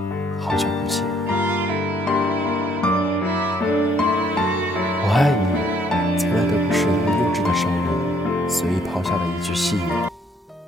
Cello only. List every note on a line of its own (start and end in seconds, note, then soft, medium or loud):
1.29 1.70 F4 medium
1.68 2.84 E4 medium
2.86 3.22 D4 medium
3.23 3.61 E4 medium
3.63 4.00 D4 medium
3.99 4.39 E4 medium
4.37 4.77 F#4 medium
4.75 5.15 E4 medium
5.14 5.56 D4 medium
5.55 5.92 E4 medium
5.93 7.49 D4 medium
7.47 7.89 C4 medium
7.87 8.27 D4 medium
8.26 9.07 C4 medium
9.08 10.09 F4 medium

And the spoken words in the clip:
“好久不见”。我爱你，从来都不是一个幼稚的少年随意抛下的一句戏言。